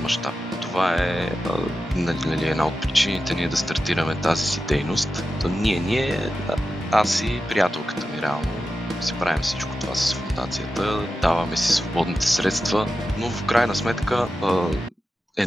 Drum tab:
CC |x-x-x-x-x-x-x-x-|x-x-x-x-x-x-x-x-|x-x-x-x-x-x-x-x-|x-x-x-x-x-x-x-x-|
SD |----o-------o---|----o-------o---|----o-------o---|----o-------o---|
BD |--------o-------|o-------o-------|o-------o-----o-|o-------o-----o-|

CC |x-x-x-x-x-x-x-x-|x-x-x-x-x-x-x-x-|x-x-x-x---------|x-x-x-x-x-x-x-x-|
SD |----o-------o---|----o-------o---|----o---o-ooo-oo|----o-------o---|
BD |--------o-------|o-------o-------|o-------o-------|o-------o-----o-|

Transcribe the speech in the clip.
мащаб. Това е а, нали, една от причините ние да стартираме тази си дейност. То ние, ние, аз и приятелката ми реално си правим всичко това с фундацията, даваме си свободните средства, но в крайна сметка е